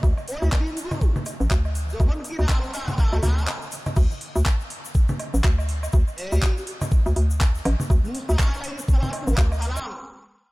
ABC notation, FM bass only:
X:1
M:4/4
L:1/16
Q:"Swing 16ths" 1/4=122
K:C
V:1 name="FM bass" clef=bass
D,, z2 D,, z6 z A,,, D,,4 | D,, z2 D,, z4 z D,, D,,2 z4 | D,, z2 D,, z6 z A,,, D,,4 | D,, z2 D,, z4 z D,, D,,4 A,,, z |
D,, z2 D,, z6 z A,,, D,,4 |]